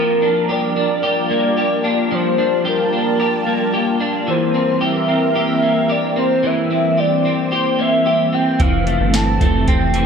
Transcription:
Already playing: F3 G3 A#3 D4 F4 G4 A#4
0.22 D4
0.49 G4 D5
0.76 D4
1.03 G4 D5
1.30 A#3
1.57 G4
1.84 D4
2.11 F3 C5 A5
2.38 D4
2.65 G4 A#4
2.93 D4
3.20 G4
3.47 A#3
3.73 G4
4.00 D4
4.26 E3 C4 A#4 C5
4.54 C4
4.81 G4 E5
5.08 C4
5.36 G4 E5
5.62 A#3
5.89 G4 D5
6.16 C4 C5
6.43 E3 C5 E5
6.71 C4
6.98 G4 D5
7.25 C4
7.52 G4 C5
7.79 A#3 E5
8.06 G4
8.33 C4 G5
8.59 F1 C3 E3 A3 A4 F5, kick, closed hi-hat
8.87 A3, closed hi-hat
9.00 G1
9.14 C4 A5, snare, closed hi-hat
9.41 F1 A3, kick, closed hi-hat
9.68 C4 G5, kick, closed hi-hat
9.94 E3, closed hi-hat

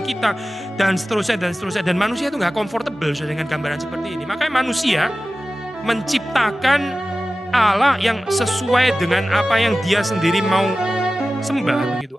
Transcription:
Already playing: A2 G4 G5
0.16 A3 F#4 F#5
0.60 A2 C#4
0.94 D4
1.04 E4 E5
1.47 F#2 F#4 F#5
1.69 A2 A4 A5
1.90 E2 E4 E5
2.34 D2 D4 D5
2.66 C#2 C#4 C#5
2.75 D2 D4 D5
3.18 E2 E4 E5
4.47 E2 E4 E5
4.88 D2 F#4 F#5 A5
5.00 F#5
5.09 A4 A5
5.21 G4 F#5
5.32 D2 F#4 F#5 A5
5.43 F#5
5.53 A5
5.64 F#5
5.74 D2 E4 E5 A5
5.84 F#5
5.95 A5
6.07 D4 D5 F#5
6.17 D2 E4 E5 A5
6.27 F#5
6.37 G4 G5 A5
6.50 F#5
6.59 F#2 F#4 F#5
6.69 D5
6.81 F#5
6.91 D5
7.01 F#2 F#5
7.12 D5
7.22 F#5
7.32 D5
7.43 F#2 F#5
7.53 D5
7.63 F#5
7.73 D5
7.84 F#2 F#5
7.94 D5
8.05 F#5
8.15 D5
8.26 G2 G4 G5
8.38 E5
8.47 A4 G5 A5
8.58 E5
8.67 G2 B4 G5 B5
8.79 E5
8.89 C#5 G5 C#6
9.00 E5
9.10 G2 B4 G5 B5
9.20 E5
9.31 C#5 G5 C#6
9.41 E5
9.53 G2 G5
9.63 E5
9.72 B4 G5 B5
9.84 E5
9.93 A2 A4 E5 A5
10.05 C#5
10.15 E5
10.25 C#5
10.36 A2 E5
10.46 C#5
10.57 E5
10.67 C#5
10.77 A2 F#4 E5 F#5
10.88 C#5
10.99 E5
11.08 C#5
11.18 A2 C#4 C#5 E5
11.28 C#5
11.40 E5
11.51 C#5
11.60 B2 D4 B4 D5
11.71 D5
11.81 F#4 B4 F#5
11.92 D5

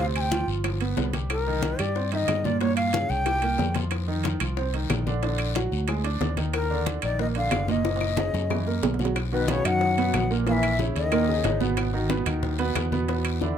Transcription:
Already playing: D2
0.00 C3 C4
0.15 G#5, high bongo, high conga, high timbale, claves
0.21 G5
0.31 F3 F4, high bongo, high conga, high timbale, low timbale, short guiro
0.48 G1, high bongo, high conga, short guiro
0.64 F3 F4, high bongo, high conga, high timbale, long guiro, claves
0.80 B3 B4, high bongo, high conga, high timbale
0.97 C2, high bongo, low bongo, high conga, low timbale, short guiro
1.13 G3 G4, high conga, high timbale, short guiro
1.30 A#4, high bongo, high conga, high timbale, long guiro, claves
1.47 D#3 D#4, high conga
1.62 high bongo, high conga, high timbale, low timbale, short guiro
1.79 G2 G3 G4 D5, high conga, high timbale, short guiro, claves
1.95 C4 C5, high bongo, high conga, long guiro
2.12 D#3 D#4 E5, high conga, high timbale
2.17 D#5
2.28 G2, high bongo, low bongo, high conga, high timbale, low timbale, short guiro, claves
2.44 A#2 A#3 D5, high conga, short guiro
2.61 A#2 A#3 C#5, high bongo, high conga, high timbale, long guiro
2.76 F5, high bongo, high conga, high timbale, claves
2.93 C#3 C#4, high bongo, high conga, high timbale, low timbale, short guiro
3.10 C2 G5, high bongo, high conga, short guiro
3.25 G3 G4, high bongo, high conga, high timbale, long guiro, claves
3.42 A#3 A#4, high bongo, high conga, high timbale
3.58 F2, low bongo, high conga, low timbale, short guiro
3.75 F3 F4, low bongo, high conga, high timbale, short guiro
3.91 high bongo, high conga, high timbale, long guiro, claves
4.08 D#3 D#4, high conga
4.24 high bongo, high conga, high timbale, low timbale, short guiro
4.40 C2 F3 F4, high conga, high timbale, short guiro, claves
4.57 C4 C5, high bongo, high conga, long guiro
4.74 D#3 D#4, high conga, high timbale
4.90 A#1, high bongo, low bongo, high conga, high timbale, low timbale, short guiro, claves
5.07 D3 D4, high conga, short guiro
5.23 D3 D4, high bongo, high conga, high timbale, long guiro
5.38 high bongo, high conga, high timbale, claves
5.55 F#3 F#4, high bongo, high conga, high timbale, low timbale, short guiro
5.72 D2, high bongo, high conga, short guiro
5.88 G#3 G#4, high bongo, high conga, high timbale, long guiro, claves
6.04 D4 D5, high bongo, high conga, high timbale
6.21 D#2, high bongo, low bongo, high conga, low timbale, short guiro
6.37 D#3 D#4, high conga, high timbale, short guiro
6.53 A#4, high bongo, high conga, high timbale, long guiro, claves
6.70 D3 D4, high conga
6.86 high bongo, high conga, high timbale, low timbale, short guiro
7.02 A#1 D#3 D#4 D5, high conga, high timbale, short guiro, claves
7.19 A#3 A#4 D#5, high bongo, high conga, long guiro
7.35 D3 D4 F5, high conga, high timbale
7.51 F#1, high bongo, low bongo, high conga, high timbale, low timbale, short guiro, claves
7.68 A#2 A#3 D#5, high conga, short guiro
7.84 A#2 A#3, high bongo, high conga, high timbale, long guiro
7.96 high timbale
8.01 high bongo, high conga, claves
8.17 C#3 C#4, high bongo, high conga, high timbale, short guiro
8.33 F#2, low bongo, high conga, short guiro
8.50 E3 E4, low bongo, high conga, low timbale, long guiro, claves
8.67 A#3 A#4, low bongo, high conga
8.83 B1, low bongo, high conga, low timbale, short guiro
8.94 low timbale
8.99 F#3 F#4, low bongo, high conga, short guiro
9.05 low timbale
9.16 high bongo, high timbale, long guiro, claves
9.32 B2 D#3 D#4 F#4 B4, high conga
9.48 B2 C#3 B3 B4 C#5, high bongo, high conga, high timbale, short guiro
9.65 F#2 D#3 F#3 D#4 F#4 F#5, high conga, low conga, high timbale, short guiro, claves
9.81 high bongo, high conga, long guiro
9.97 B2 B3 B4, high conga, high timbale
10.14 A#1, high bongo, low bongo, high conga, high timbale, short guiro, claves
10.30 A#2 A#3 A#4, short guiro
10.47 A#2 E3 A#3 A#4 F5, high bongo, high conga, high timbale, long guiro
10.53 E5
10.63 high conga, high timbale, claves
10.79 C#3 C#4 E4, high bongo, high conga, short guiro
10.95 D#2 D#3 D#5, high bongo, high conga, high timbale, short guiro
11.12 A#2 A#3 A#4, high bongo, high conga, high timbale, long guiro, claves
11.28 C#3 C#4 D#4, high bongo, high conga
11.44 G#1 C#3 C#4 D#4, high bongo, low bongo, high conga, high timbale, low timbale, short guiro
11.60 B2 B3 B4, high bongo, high conga, short guiro
11.77 high bongo, high timbale, long guiro, claves
11.93 D#3 D#4 F#4, high conga
12.09 B2 B3 B4, high bongo, high conga, high timbale, short guiro
12.26 D#2 D#3 D#4 F#4, high conga, low conga, high timbale, short guiro, claves
12.43 high bongo, high conga, low conga, long guiro
12.59 B2 B3 B4, high conga, high timbale
12.75 E2, high bongo, low bongo, high conga, high timbale, low timbale, short guiro, claves
12.92 B2 B3 B4, high conga, short guiro
13.08 B2 B3 B4, high bongo, high timbale, long guiro
13.25 high conga, high timbale, claves
13.41 D3 D4 E4, high bongo, high conga, short guiro

